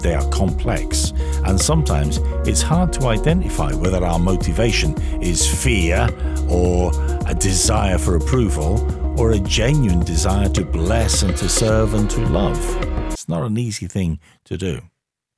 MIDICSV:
0, 0, Header, 1, 7, 480
1, 0, Start_track
1, 0, Key_signature, -6, "minor"
1, 0, Tempo, 560748
1, 413, Time_signature, 4, 2, 24, 8
1, 11259, End_track
2, 0, Start_track
2, 0, Title_t, "Handpan"
2, 0, Program_c, 0, 114
2, 64, Note_on_c, 0, 65, 74
2, 290, Note_off_c, 0, 65, 0
2, 306, Note_on_c, 0, 66, 77
2, 531, Note_off_c, 0, 66, 0
2, 550, Note_on_c, 0, 63, 72
2, 651, Note_off_c, 0, 63, 0
2, 788, Note_on_c, 0, 63, 72
2, 1012, Note_off_c, 0, 63, 0
2, 1026, Note_on_c, 0, 70, 73
2, 1129, Note_off_c, 0, 70, 0
2, 1267, Note_on_c, 0, 65, 70
2, 1492, Note_off_c, 0, 65, 0
2, 1507, Note_on_c, 0, 66, 74
2, 1604, Note_off_c, 0, 66, 0
2, 1746, Note_on_c, 0, 58, 67
2, 1807, Note_off_c, 0, 58, 0
2, 1859, Note_on_c, 0, 70, 76
2, 1979, Note_off_c, 0, 70, 0
2, 1986, Note_on_c, 0, 73, 72
2, 2089, Note_off_c, 0, 73, 0
2, 2094, Note_on_c, 0, 58, 88
2, 2210, Note_off_c, 0, 58, 0
2, 2224, Note_on_c, 0, 70, 93
2, 2328, Note_off_c, 0, 70, 0
2, 2465, Note_on_c, 0, 65, 71
2, 2691, Note_off_c, 0, 65, 0
2, 2709, Note_on_c, 0, 66, 69
2, 2933, Note_off_c, 0, 66, 0
2, 2947, Note_on_c, 0, 63, 70
2, 3050, Note_off_c, 0, 63, 0
2, 3189, Note_on_c, 0, 63, 72
2, 3413, Note_off_c, 0, 63, 0
2, 3428, Note_on_c, 0, 70, 71
2, 3530, Note_off_c, 0, 70, 0
2, 3670, Note_on_c, 0, 65, 65
2, 3894, Note_off_c, 0, 65, 0
2, 3913, Note_on_c, 0, 66, 73
2, 4135, Note_off_c, 0, 66, 0
2, 4149, Note_on_c, 0, 63, 71
2, 4251, Note_off_c, 0, 63, 0
2, 4387, Note_on_c, 0, 63, 77
2, 4612, Note_off_c, 0, 63, 0
2, 4627, Note_on_c, 0, 70, 71
2, 4730, Note_off_c, 0, 70, 0
2, 4864, Note_on_c, 0, 65, 68
2, 5090, Note_off_c, 0, 65, 0
2, 5102, Note_on_c, 0, 66, 77
2, 5329, Note_off_c, 0, 66, 0
2, 5345, Note_on_c, 0, 63, 75
2, 5449, Note_off_c, 0, 63, 0
2, 5588, Note_on_c, 0, 63, 68
2, 5813, Note_off_c, 0, 63, 0
2, 5824, Note_on_c, 0, 70, 76
2, 5928, Note_off_c, 0, 70, 0
2, 6065, Note_on_c, 0, 65, 73
2, 6291, Note_off_c, 0, 65, 0
2, 6306, Note_on_c, 0, 66, 70
2, 6531, Note_off_c, 0, 66, 0
2, 6544, Note_on_c, 0, 63, 79
2, 6648, Note_off_c, 0, 63, 0
2, 6784, Note_on_c, 0, 63, 73
2, 7010, Note_off_c, 0, 63, 0
2, 7022, Note_on_c, 0, 70, 76
2, 7127, Note_off_c, 0, 70, 0
2, 7266, Note_on_c, 0, 65, 75
2, 7491, Note_off_c, 0, 65, 0
2, 7503, Note_on_c, 0, 66, 71
2, 7730, Note_off_c, 0, 66, 0
2, 7738, Note_on_c, 0, 63, 76
2, 7845, Note_off_c, 0, 63, 0
2, 7979, Note_on_c, 0, 63, 74
2, 8208, Note_off_c, 0, 63, 0
2, 8222, Note_on_c, 0, 70, 75
2, 8327, Note_off_c, 0, 70, 0
2, 8466, Note_on_c, 0, 65, 70
2, 8691, Note_off_c, 0, 65, 0
2, 8707, Note_on_c, 0, 66, 69
2, 8932, Note_off_c, 0, 66, 0
2, 8945, Note_on_c, 0, 63, 75
2, 9049, Note_off_c, 0, 63, 0
2, 9184, Note_on_c, 0, 63, 68
2, 9411, Note_off_c, 0, 63, 0
2, 9422, Note_on_c, 0, 70, 72
2, 9527, Note_off_c, 0, 70, 0
2, 9663, Note_on_c, 0, 65, 67
2, 9890, Note_off_c, 0, 65, 0
2, 9907, Note_on_c, 0, 66, 70
2, 10132, Note_off_c, 0, 66, 0
2, 10145, Note_on_c, 0, 63, 69
2, 10371, Note_off_c, 0, 63, 0
2, 10385, Note_on_c, 0, 70, 69
2, 10489, Note_off_c, 0, 70, 0
2, 10626, Note_on_c, 0, 65, 72
2, 10851, Note_off_c, 0, 65, 0
2, 10863, Note_on_c, 0, 66, 74
2, 10962, Note_off_c, 0, 66, 0
2, 10974, Note_on_c, 0, 63, 83
2, 11090, Note_off_c, 0, 63, 0
2, 11103, Note_on_c, 0, 63, 75
2, 11208, Note_off_c, 0, 63, 0
2, 11259, End_track
3, 0, Start_track
3, 0, Title_t, "Duduk"
3, 0, Program_c, 1, 69
3, 10020, Note_on_c, 1, 65, 96
3, 10972, Note_on_c, 1, 63, 92
3, 10985, Note_off_c, 1, 65, 0
3, 11259, Note_off_c, 1, 63, 0
3, 11259, End_track
4, 0, Start_track
4, 0, Title_t, "String section"
4, 0, Program_c, 2, 48
4, 10012, Note_on_c, 2, 51, 72
4, 10012, Note_on_c, 2, 54, 82
4, 10013, Note_on_c, 2, 58, 69
4, 10015, Note_on_c, 2, 77, 67
4, 11259, Note_off_c, 2, 51, 0
4, 11259, Note_off_c, 2, 54, 0
4, 11259, Note_off_c, 2, 58, 0
4, 11259, Note_off_c, 2, 77, 0
4, 11259, End_track
5, 0, Start_track
5, 0, Title_t, "Sub bass"
5, 0, Program_c, 3, 38
5, 0, Note_on_c, 3, 37, 97
5, 365, Note_off_c, 3, 37, 0
5, 411, Note_on_c, 3, 27, 92
5, 726, Note_off_c, 3, 27, 0
5, 776, Note_on_c, 3, 37, 99
5, 2282, Note_off_c, 3, 37, 0
5, 2334, Note_on_c, 3, 27, 93
5, 4011, Note_on_c, 3, 34, 70
5, 4024, Note_off_c, 3, 27, 0
5, 4193, Note_off_c, 3, 34, 0
5, 4253, Note_on_c, 3, 27, 101
5, 4567, Note_off_c, 3, 27, 0
5, 4619, Note_on_c, 3, 37, 92
5, 6124, Note_off_c, 3, 37, 0
5, 6170, Note_on_c, 3, 27, 101
5, 6485, Note_off_c, 3, 27, 0
5, 6541, Note_on_c, 3, 37, 89
5, 8045, Note_off_c, 3, 37, 0
5, 8091, Note_on_c, 3, 27, 98
5, 8406, Note_off_c, 3, 27, 0
5, 8458, Note_on_c, 3, 37, 94
5, 9282, Note_off_c, 3, 37, 0
5, 9288, Note_on_c, 3, 37, 86
5, 9723, Note_off_c, 3, 37, 0
5, 9769, Note_on_c, 3, 27, 73
5, 9952, Note_off_c, 3, 27, 0
5, 10013, Note_on_c, 3, 27, 96
5, 11259, Note_off_c, 3, 27, 0
5, 11259, End_track
6, 0, Start_track
6, 0, Title_t, "Reverse cymbal"
6, 0, Program_c, 4, 119
6, 9054, Note_on_c, 4, 60, 54
6, 10014, Note_off_c, 4, 60, 0
6, 11259, End_track
7, 0, Start_track
7, 0, Title_t, "Drums"
7, 176, Note_on_c, 9, 69, 77
7, 262, Note_off_c, 9, 69, 0
7, 306, Note_on_c, 9, 69, 41
7, 391, Note_off_c, 9, 69, 0
7, 412, Note_on_c, 9, 36, 105
7, 418, Note_on_c, 9, 69, 34
7, 498, Note_off_c, 9, 36, 0
7, 504, Note_off_c, 9, 69, 0
7, 657, Note_on_c, 9, 69, 75
7, 742, Note_off_c, 9, 69, 0
7, 788, Note_on_c, 9, 69, 43
7, 874, Note_off_c, 9, 69, 0
7, 892, Note_on_c, 9, 36, 109
7, 897, Note_on_c, 9, 69, 32
7, 977, Note_off_c, 9, 36, 0
7, 983, Note_off_c, 9, 69, 0
7, 1136, Note_on_c, 9, 69, 78
7, 1221, Note_off_c, 9, 69, 0
7, 1268, Note_on_c, 9, 69, 44
7, 1354, Note_off_c, 9, 69, 0
7, 1371, Note_on_c, 9, 37, 76
7, 1372, Note_on_c, 9, 36, 102
7, 1375, Note_on_c, 9, 69, 34
7, 1457, Note_off_c, 9, 37, 0
7, 1458, Note_off_c, 9, 36, 0
7, 1460, Note_off_c, 9, 69, 0
7, 1614, Note_on_c, 9, 69, 78
7, 1700, Note_off_c, 9, 69, 0
7, 1748, Note_on_c, 9, 69, 41
7, 1833, Note_off_c, 9, 69, 0
7, 1853, Note_on_c, 9, 36, 100
7, 1858, Note_on_c, 9, 69, 32
7, 1938, Note_off_c, 9, 36, 0
7, 1944, Note_off_c, 9, 69, 0
7, 2098, Note_on_c, 9, 69, 75
7, 2183, Note_off_c, 9, 69, 0
7, 2229, Note_on_c, 9, 69, 42
7, 2314, Note_off_c, 9, 69, 0
7, 2333, Note_on_c, 9, 36, 95
7, 2337, Note_on_c, 9, 69, 33
7, 2419, Note_off_c, 9, 36, 0
7, 2423, Note_off_c, 9, 69, 0
7, 2577, Note_on_c, 9, 69, 77
7, 2663, Note_off_c, 9, 69, 0
7, 2706, Note_on_c, 9, 69, 40
7, 2792, Note_off_c, 9, 69, 0
7, 2814, Note_on_c, 9, 36, 106
7, 2819, Note_on_c, 9, 69, 30
7, 2899, Note_off_c, 9, 36, 0
7, 2904, Note_off_c, 9, 69, 0
7, 3058, Note_on_c, 9, 69, 76
7, 3143, Note_off_c, 9, 69, 0
7, 3188, Note_on_c, 9, 69, 44
7, 3273, Note_off_c, 9, 69, 0
7, 3293, Note_on_c, 9, 37, 72
7, 3294, Note_on_c, 9, 36, 97
7, 3296, Note_on_c, 9, 69, 30
7, 3378, Note_off_c, 9, 37, 0
7, 3380, Note_off_c, 9, 36, 0
7, 3382, Note_off_c, 9, 69, 0
7, 3536, Note_on_c, 9, 69, 74
7, 3621, Note_off_c, 9, 69, 0
7, 3666, Note_on_c, 9, 69, 40
7, 3752, Note_off_c, 9, 69, 0
7, 3773, Note_on_c, 9, 69, 31
7, 3774, Note_on_c, 9, 36, 95
7, 3859, Note_off_c, 9, 69, 0
7, 3860, Note_off_c, 9, 36, 0
7, 4016, Note_on_c, 9, 69, 69
7, 4101, Note_off_c, 9, 69, 0
7, 4145, Note_on_c, 9, 69, 41
7, 4230, Note_off_c, 9, 69, 0
7, 4254, Note_on_c, 9, 36, 91
7, 4256, Note_on_c, 9, 69, 30
7, 4339, Note_off_c, 9, 36, 0
7, 4341, Note_off_c, 9, 69, 0
7, 4493, Note_on_c, 9, 69, 69
7, 4579, Note_off_c, 9, 69, 0
7, 4623, Note_on_c, 9, 69, 38
7, 4709, Note_off_c, 9, 69, 0
7, 4731, Note_on_c, 9, 69, 28
7, 4734, Note_on_c, 9, 36, 105
7, 4816, Note_off_c, 9, 69, 0
7, 4820, Note_off_c, 9, 36, 0
7, 4971, Note_on_c, 9, 69, 72
7, 5057, Note_off_c, 9, 69, 0
7, 5101, Note_on_c, 9, 69, 40
7, 5187, Note_off_c, 9, 69, 0
7, 5206, Note_on_c, 9, 37, 68
7, 5209, Note_on_c, 9, 69, 32
7, 5213, Note_on_c, 9, 36, 93
7, 5292, Note_off_c, 9, 37, 0
7, 5295, Note_off_c, 9, 69, 0
7, 5299, Note_off_c, 9, 36, 0
7, 5449, Note_on_c, 9, 69, 79
7, 5534, Note_off_c, 9, 69, 0
7, 5579, Note_on_c, 9, 69, 39
7, 5665, Note_off_c, 9, 69, 0
7, 5692, Note_on_c, 9, 36, 94
7, 5692, Note_on_c, 9, 69, 30
7, 5777, Note_off_c, 9, 69, 0
7, 5778, Note_off_c, 9, 36, 0
7, 5932, Note_on_c, 9, 69, 72
7, 6017, Note_off_c, 9, 69, 0
7, 6063, Note_on_c, 9, 69, 42
7, 6149, Note_off_c, 9, 69, 0
7, 6171, Note_on_c, 9, 69, 31
7, 6172, Note_on_c, 9, 36, 92
7, 6257, Note_off_c, 9, 69, 0
7, 6258, Note_off_c, 9, 36, 0
7, 6408, Note_on_c, 9, 69, 71
7, 6494, Note_off_c, 9, 69, 0
7, 6539, Note_on_c, 9, 69, 39
7, 6624, Note_off_c, 9, 69, 0
7, 6651, Note_on_c, 9, 69, 29
7, 6653, Note_on_c, 9, 36, 102
7, 6737, Note_off_c, 9, 69, 0
7, 6738, Note_off_c, 9, 36, 0
7, 6894, Note_on_c, 9, 69, 70
7, 6979, Note_off_c, 9, 69, 0
7, 7025, Note_on_c, 9, 69, 42
7, 7110, Note_off_c, 9, 69, 0
7, 7132, Note_on_c, 9, 36, 92
7, 7132, Note_on_c, 9, 37, 76
7, 7136, Note_on_c, 9, 69, 31
7, 7217, Note_off_c, 9, 36, 0
7, 7218, Note_off_c, 9, 37, 0
7, 7221, Note_off_c, 9, 69, 0
7, 7374, Note_on_c, 9, 69, 75
7, 7460, Note_off_c, 9, 69, 0
7, 7504, Note_on_c, 9, 69, 40
7, 7590, Note_off_c, 9, 69, 0
7, 7612, Note_on_c, 9, 36, 97
7, 7617, Note_on_c, 9, 69, 32
7, 7697, Note_off_c, 9, 36, 0
7, 7703, Note_off_c, 9, 69, 0
7, 7854, Note_on_c, 9, 69, 69
7, 7940, Note_off_c, 9, 69, 0
7, 7985, Note_on_c, 9, 69, 42
7, 8071, Note_off_c, 9, 69, 0
7, 8092, Note_on_c, 9, 36, 99
7, 8096, Note_on_c, 9, 69, 31
7, 8177, Note_off_c, 9, 36, 0
7, 8181, Note_off_c, 9, 69, 0
7, 8337, Note_on_c, 9, 69, 72
7, 8422, Note_off_c, 9, 69, 0
7, 8465, Note_on_c, 9, 69, 41
7, 8551, Note_off_c, 9, 69, 0
7, 8572, Note_on_c, 9, 36, 105
7, 8578, Note_on_c, 9, 69, 29
7, 8658, Note_off_c, 9, 36, 0
7, 8663, Note_off_c, 9, 69, 0
7, 8813, Note_on_c, 9, 69, 67
7, 8899, Note_off_c, 9, 69, 0
7, 8945, Note_on_c, 9, 69, 40
7, 9030, Note_off_c, 9, 69, 0
7, 9049, Note_on_c, 9, 37, 75
7, 9052, Note_on_c, 9, 36, 96
7, 9053, Note_on_c, 9, 69, 31
7, 9135, Note_off_c, 9, 37, 0
7, 9137, Note_off_c, 9, 36, 0
7, 9138, Note_off_c, 9, 69, 0
7, 9295, Note_on_c, 9, 69, 78
7, 9381, Note_off_c, 9, 69, 0
7, 9425, Note_on_c, 9, 69, 42
7, 9511, Note_off_c, 9, 69, 0
7, 9532, Note_on_c, 9, 36, 99
7, 9534, Note_on_c, 9, 37, 58
7, 9537, Note_on_c, 9, 69, 31
7, 9618, Note_off_c, 9, 36, 0
7, 9619, Note_off_c, 9, 37, 0
7, 9623, Note_off_c, 9, 69, 0
7, 9665, Note_on_c, 9, 37, 58
7, 9750, Note_off_c, 9, 37, 0
7, 9776, Note_on_c, 9, 69, 71
7, 9862, Note_off_c, 9, 69, 0
7, 9902, Note_on_c, 9, 37, 75
7, 9906, Note_on_c, 9, 69, 41
7, 9988, Note_off_c, 9, 37, 0
7, 9991, Note_off_c, 9, 69, 0
7, 10013, Note_on_c, 9, 36, 93
7, 10014, Note_on_c, 9, 69, 34
7, 10099, Note_off_c, 9, 36, 0
7, 10100, Note_off_c, 9, 69, 0
7, 10256, Note_on_c, 9, 60, 50
7, 10258, Note_on_c, 9, 69, 78
7, 10342, Note_off_c, 9, 60, 0
7, 10343, Note_off_c, 9, 69, 0
7, 10389, Note_on_c, 9, 69, 42
7, 10475, Note_off_c, 9, 69, 0
7, 10493, Note_on_c, 9, 36, 107
7, 10501, Note_on_c, 9, 69, 31
7, 10579, Note_off_c, 9, 36, 0
7, 10586, Note_off_c, 9, 69, 0
7, 10731, Note_on_c, 9, 63, 38
7, 10741, Note_on_c, 9, 69, 76
7, 10816, Note_off_c, 9, 63, 0
7, 10827, Note_off_c, 9, 69, 0
7, 10859, Note_on_c, 9, 60, 49
7, 10871, Note_on_c, 9, 69, 45
7, 10945, Note_off_c, 9, 60, 0
7, 10957, Note_off_c, 9, 69, 0
7, 10974, Note_on_c, 9, 36, 98
7, 10978, Note_on_c, 9, 37, 77
7, 10981, Note_on_c, 9, 69, 33
7, 11059, Note_off_c, 9, 36, 0
7, 11063, Note_off_c, 9, 37, 0
7, 11067, Note_off_c, 9, 69, 0
7, 11104, Note_on_c, 9, 64, 83
7, 11190, Note_off_c, 9, 64, 0
7, 11220, Note_on_c, 9, 69, 78
7, 11259, Note_off_c, 9, 69, 0
7, 11259, End_track
0, 0, End_of_file